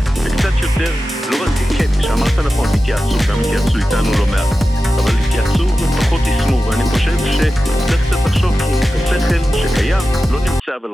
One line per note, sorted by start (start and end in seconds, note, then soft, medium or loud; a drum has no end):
0.00 1.76 A3 medium
0.00 1.76 C4 medium
0.00 9.26 G4 medium
0.00 1.76 C5 loud
0.00 1.80 A5 medium
0.00 noise sweep medium
0.06 0.14 F1 loud
0.06 snare loud
0.06 shaker medium
0.15 0.38 D#1 loud
0.15 snare soft
0.15 open hi-hat loud
0.29 shaker medium
0.39 0.74 A1 medium
0.39 kick loud
0.39 snare loud
0.39 clap loud
0.39 ride medium
0.39 shaker medium
0.53 snare soft
0.62 open hi-hat loud
0.62 shaker medium
0.76 kick medium
0.86 snare loud
0.86 ride medium
0.86 shaker medium
1.09 open hi-hat loud
1.09 shaker medium
1.23 snare loud
1.23 shaker medium
1.33 snare medium
1.33 snare loud
1.33 clap loud
1.33 open hi-hat medium
1.33 ride medium
1.33 shaker medium
1.47 1.78 F1 medium
1.47 snare medium
1.47 shaker medium
1.56 snare loud
1.56 open hi-hat loud
1.56 shaker medium
1.70 snare medium
1.70 shaker medium
1.80 2.02 G1 loud
1.80 9.26 A#3 medium
1.80 9.26 D4 medium
1.80 10.60 G4 loud
1.80 5.51 D5 medium
1.80 kick loud
1.80 ride medium
1.80 tambourine medium
1.80 shaker loud
1.94 closed hi-hat soft
1.94 tambourine soft
2.03 2.25 F1 loud
2.03 2.40 A#4 medium
2.03 10.60 F5 medium
2.03 open hi-hat loud
2.03 shaker medium
2.17 snare medium
2.17 tambourine medium
2.23 2.62 A#1 loud
2.23 10.60 C5 medium
2.23 kick loud
2.23 snare loud
2.23 clap loud
2.23 ride medium
2.23 tambourine medium
2.23 shaker medium
2.40 snare soft
2.40 tambourine soft
2.50 9.30 A#5 medium
2.50 open hi-hat loud
2.50 shaker medium
2.64 2.95 G1 medium
2.64 tambourine medium
2.73 kick loud
2.73 ride medium
2.73 tambourine medium
2.73 shaker medium
2.87 tambourine soft
2.97 3.09 G1 medium
2.97 open hi-hat loud
2.97 shaker medium
3.10 3.42 G1 medium
3.10 tambourine medium
3.20 kick loud
3.20 snare loud
3.20 clap loud
3.20 open hi-hat medium
3.20 ride medium
3.20 tambourine medium
3.20 shaker medium
3.34 3.40 A#4 medium
3.34 tambourine soft
3.44 3.79 G1 loud
3.44 3.53 A#4 medium
3.44 open hi-hat loud
3.44 shaker medium
3.57 tambourine medium
3.67 kick loud
3.67 ride medium
3.67 tambourine medium
3.67 shaker medium
3.80 3.89 G1 loud
3.80 closed hi-hat soft
3.80 tambourine soft
3.91 4.13 F1 loud
3.91 4.28 C5 medium
3.91 open hi-hat loud
3.91 shaker medium
4.04 snare soft
4.04 tambourine medium
4.14 4.49 A#1 loud
4.14 kick loud
4.14 snare loud
4.14 clap loud
4.14 ride medium
4.14 tambourine medium
4.14 shaker medium
4.28 snare medium
4.28 tambourine soft
4.38 open hi-hat loud
4.38 shaker medium
4.51 4.83 G1 medium
4.51 kick medium
4.51 tambourine medium
4.61 kick loud
4.61 ride medium
4.61 tambourine medium
4.61 shaker medium
4.75 tambourine soft
4.84 5.06 A#1 medium
4.84 open hi-hat loud
4.84 shaker medium
4.98 snare medium
4.98 tambourine medium
5.08 5.43 A#1 loud
5.08 kick loud
5.08 snare loud
5.08 clap loud
5.08 open hi-hat medium
5.08 ride medium
5.08 shaker loud
5.21 clap soft
5.21 tambourine soft
5.31 open hi-hat loud
5.31 shaker medium
5.45 5.53 G1 loud
5.45 tambourine medium
5.55 5.77 G1 loud
5.55 10.60 C5 loud
5.55 kick loud
5.55 ride medium
5.55 shaker medium
5.69 closed hi-hat soft
5.69 tambourine soft
5.78 6.00 F1 loud
5.78 open hi-hat loud
5.78 shaker medium
5.92 snare medium
5.92 tambourine medium
6.02 6.37 A#1 loud
6.02 kick loud
6.02 snare loud
6.02 clap loud
6.02 ride medium
6.02 tambourine medium
6.02 shaker medium
6.15 snare soft
6.15 tambourine soft
6.25 open hi-hat loud
6.25 shaker medium
6.39 6.70 G1 loud
6.39 tambourine medium
6.48 kick loud
6.48 ride medium
6.48 tambourine medium
6.48 shaker medium
6.62 tambourine soft
6.72 6.83 G1 loud
6.72 open hi-hat loud
6.72 shaker medium
6.85 7.17 G1 loud
6.85 tambourine medium
6.95 kick loud
6.95 snare loud
6.95 clap loud
6.95 open hi-hat medium
6.95 ride medium
6.95 tambourine medium
6.95 shaker medium
7.09 tambourine soft
7.19 7.54 G1 loud
7.19 open hi-hat loud
7.19 shaker medium
7.32 tambourine medium
7.42 kick loud
7.42 ride medium
7.42 tambourine medium
7.42 shaker medium
7.56 7.64 G1 loud
7.56 closed hi-hat soft
7.56 tambourine soft
7.66 7.88 F1 loud
7.66 open hi-hat loud
7.66 shaker medium
7.79 snare soft
7.79 tambourine medium
7.89 8.24 A#1 loud
7.89 kick loud
7.89 snare loud
7.89 clap loud
7.89 ride medium
7.89 tambourine medium
7.89 shaker medium
8.03 snare medium
8.03 tambourine soft
8.12 open hi-hat loud
8.12 shaker medium
8.26 8.48 G2 medium
8.26 kick medium
8.26 tambourine medium
8.35 kick loud
8.35 ride medium
8.35 tambourine medium
8.35 shaker medium
8.50 8.58 G1 medium
8.50 tambourine soft
8.59 8.95 G1 loud
8.59 open hi-hat loud
8.59 shaker medium
8.73 snare medium
8.73 tambourine medium
8.82 kick loud
8.82 snare loud
8.82 clap loud
8.82 open hi-hat medium
8.82 ride medium
8.82 tambourine medium
8.82 shaker medium
8.97 9.28 A1 loud
8.97 clap soft
8.97 tambourine soft
9.06 open hi-hat loud
9.06 shaker medium
9.20 tambourine medium
9.30 9.52 F1 loud
9.30 10.60 A3 medium
9.30 10.60 C4 medium
9.30 10.60 F4 medium
9.30 kick loud
9.30 ride medium
9.30 tambourine medium
9.30 shaker medium
9.44 closed hi-hat soft
9.44 tambourine soft
9.53 9.75 D#1 medium
9.53 9.90 A4 medium
9.53 open hi-hat loud
9.53 shaker medium
9.67 snare medium
9.67 tambourine medium
9.77 10.12 A1 loud
9.77 kick loud
9.77 snare loud
9.77 clap loud
9.77 ride medium
9.77 shaker medium
9.90 10.60 A5 medium
9.90 snare soft
9.90 tambourine soft
10.00 open hi-hat loud
10.00 shaker medium
10.14 10.45 F1 loud
10.14 tambourine medium
10.23 kick loud
10.23 ride medium
10.23 tambourine medium
10.23 shaker medium
10.37 tambourine soft
10.47 10.59 F1 loud
10.47 open hi-hat loud
10.47 shaker medium